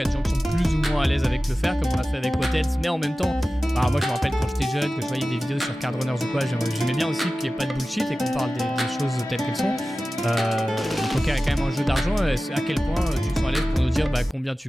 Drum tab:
CC |------------------------------------------------------------------------------------------------|------------------------------------------------------------------------------------------------|------------------------------------------------------------------------------------------------|------------------------------------------------------------------------------------------------|
HH |x-----------x--x--x--x--x---x---x---x-----------x-----------x-----------x-----------o-----------|x-----------x---x---x---x-----------x-----------x-----------x-----------x-----------x-----------|x-----------x-----------x---x---x---x--x--x--x--x---x---x---x-----------x---x---x---o-----------|x-----------x---x---x---x-----------x-----------x-----------x-----------x-----------x-----------|
CP |------------------------------------------------x-----------------------------------------------|------------------------------------------------x-----------------------------------------------|------------------------------------------------x-----------------------------------------------|------------------------------------------------x-----------------------------------------------|
SD |------------------------------------------------------------------------------------------------|------------------------------------------------------------------------------------------------|------------------------------------------------------------------------------------------------|------------------------------------------------------------------------------------------------|
BD |o-----------o-----------------------o-----------------------o-----------o-----------------------|o-----------------o-----------------------o-----------------------------------------------------|o-----------o-----------------------o-----------------------o-----------o-----------------------|------------------------------------------------------------------------------------------------|

CC |------------------------------------------------------------------------------------------------|------------------------------------------------------------------------------------------------|------------------------------------------------------------------------------------------------|x-----------------------------------------------------------------------------------------------|
HH |x-----------x--x--x--x--x---x---x---x-----------x-----------x-----------x-----------o-----------|x-----------x---x---x---x-----------x-----------x-----------x-----------x-----------x-----------|x-----------x-----------x---x---x---x--x--x--x--x---x---x---x-----------x---x---x---o-----------|------------x---x---x---x-----------x-----------x-----------x-----------x-----------x-----------|
CP |------------------------------------------------x-----------------------------------------------|------------------------------------------------x-----------------------------------------------|------------------------------------------------x-----------------------------------------------|------------------------------------------------x-----------------------------------------------|
SD |------------------------------------------------------------------------------r-----------------|------------------------------------------------------------------------------------------------|------------------------------------------------------------r-----------o---o---o---o---o---o---|------------------------------------------------------------------------------------------------|
BD |------------------------------------------------------------------------------------------------|------------------------------------------------------------------------------------------------|------------------------------------------------------------------------------------------------|o-----------------o-----------------------o-----------------------------------------------------|

CC |------------------------------------------------------------------------------------------------|
HH |x-----------x--x--x--x--x---x---x---x-----------x-----------x-----------x-----------o-----------|
CP |------------------------------------------------x-----------------------------------------------|
SD |------------------------------------------------------------------------------r-----------------|
BD |o-----------o-----------------------o-----------------------o-----------o-----------------------|